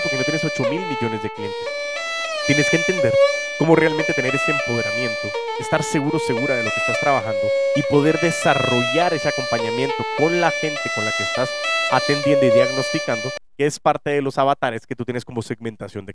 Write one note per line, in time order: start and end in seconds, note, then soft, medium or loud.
0.00 0.65 D5 loud
0.63 0.79 A#4 medium
0.78 1.22 A4 medium
1.37 1.68 A#4 medium
1.66 1.97 D5 medium
1.96 2.27 E5 medium
2.25 3.00 D5 loud
2.98 3.14 C#5 medium
3.14 3.26 C#5 medium
3.26 3.57 D5 medium
3.72 4.01 A#4 medium
4.00 4.31 D5 medium
4.29 4.61 E5 medium
4.59 5.36 D5 medium
5.34 5.49 A#4 medium
5.48 5.57 A4 medium
5.55 5.63 A#4 medium
5.61 5.91 A4 medium
6.06 6.38 A#4 medium
6.37 6.68 D5 medium
6.66 6.96 E5 medium
6.95 7.23 D5 medium
7.23 7.77 C#5 medium
7.75 7.85 D5 medium
7.84 7.95 C#5 medium
7.93 8.05 A#4 medium
8.04 8.07 C#5 medium
8.04 8.14 E5 medium
8.13 8.43 D5 medium
8.42 9.03 E5 medium
9.01 9.61 D5 medium
9.59 9.91 A#4 medium
9.89 10.19 A4 medium
10.18 10.47 D5 medium
10.47 10.77 D5 medium
10.76 11.36 E5 medium
11.35 11.65 D5 medium
11.64 11.92 E5 medium
11.93 12.25 D5 loud
12.23 12.51 C#5 medium
12.51 12.63 C#5 loud
12.63 13.09 D5 loud
13.10 13.37 D5 medium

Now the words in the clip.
Porque no tienes 8 mil millones de clientes. Tienes que entender cómo realmente tener ese empoderamiento, estar seguro, segura de lo que estás trabajando y poder desarrollar ese acompañamiento con la gente con la que estás atendiendo y diagnosticando, que es parte de los avatares que tú tienes como segmentación de